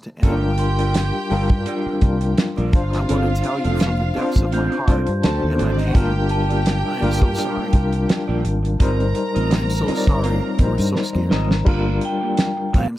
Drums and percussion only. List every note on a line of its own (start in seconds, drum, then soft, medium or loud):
0.23 kick medium
0.23 closed hi-hat medium
0.58 closed hi-hat medium
0.79 closed hi-hat soft
0.94 snare medium
0.94 closed hi-hat medium
1.31 open hi-hat soft
1.49 kick medium
1.49 closed hi-hat medium
1.66 closed hi-hat medium
2.01 kick medium
2.01 closed hi-hat medium
2.21 closed hi-hat soft
2.37 snare loud
2.37 closed hi-hat medium
2.57 closed hi-hat soft
2.73 kick loud
2.73 closed hi-hat medium
2.93 snare soft
2.93 closed hi-hat soft
3.09 closed hi-hat medium
3.44 closed hi-hat medium
3.64 closed hi-hat soft
3.80 snare medium
3.80 closed hi-hat medium
4.17 open hi-hat soft
4.36 kick medium
4.36 closed hi-hat soft
4.52 closed hi-hat medium
4.72 closed hi-hat soft
4.88 kick medium
4.88 closed hi-hat medium
5.07 closed hi-hat soft
5.23 snare loud
5.23 closed hi-hat medium
5.59 closed hi-hat medium
5.80 closed hi-hat soft
5.95 kick medium
5.95 closed hi-hat medium
6.29 closed hi-hat medium
6.50 closed hi-hat soft
6.66 snare medium
6.66 closed hi-hat medium
7.02 open hi-hat soft
7.22 kick medium
7.22 closed hi-hat soft
7.38 closed hi-hat medium
7.73 kick medium
7.73 closed hi-hat medium
7.93 closed hi-hat soft
8.09 snare loud
8.09 closed hi-hat medium
8.45 closed hi-hat medium
8.65 closed hi-hat soft
8.80 kick medium
8.80 closed hi-hat loud
9.00 closed hi-hat soft
9.15 closed hi-hat medium
9.36 closed hi-hat soft
9.51 snare medium
9.51 closed hi-hat medium
9.88 closed hi-hat medium
10.07 kick medium
10.07 closed hi-hat medium
10.24 closed hi-hat medium
10.59 kick medium
10.59 closed hi-hat medium
10.78 closed hi-hat soft
10.96 snare medium
11.31 snare medium
11.51 snare medium
11.66 kick medium
11.66 crash medium
12.01 closed hi-hat medium
12.37 snare medium
12.37 closed hi-hat medium
12.74 kick medium
12.74 closed hi-hat medium